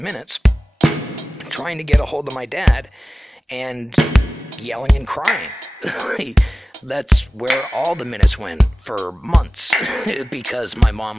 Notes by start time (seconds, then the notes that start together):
0.08 closed hi-hat
0.45 kick, closed hi-hat
0.81 snare, closed hi-hat
1.18 closed hi-hat
1.56 closed hi-hat
1.93 kick, closed hi-hat
2.30 closed hi-hat
2.67 kick, closed hi-hat
3.98 snare
4.16 kick, closed hi-hat
4.52 closed hi-hat
4.89 kick, closed hi-hat
5.25 finger snap, closed hi-hat
5.62 closed hi-hat
5.99 closed hi-hat
6.37 kick, closed hi-hat
6.74 closed hi-hat
7.12 kick, closed hi-hat
7.47 finger snap, closed hi-hat
7.85 closed hi-hat
8.23 kick, closed hi-hat
8.60 kick, closed hi-hat
8.98 closed hi-hat
9.34 kick, closed hi-hat
9.70 finger snap, closed hi-hat
10.07 closed hi-hat
10.45 closed hi-hat
10.82 kick, closed hi-hat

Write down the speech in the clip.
minutes, trying to get a hold of my dad, and yelling and crying. That's where all the minutes went for months because my mom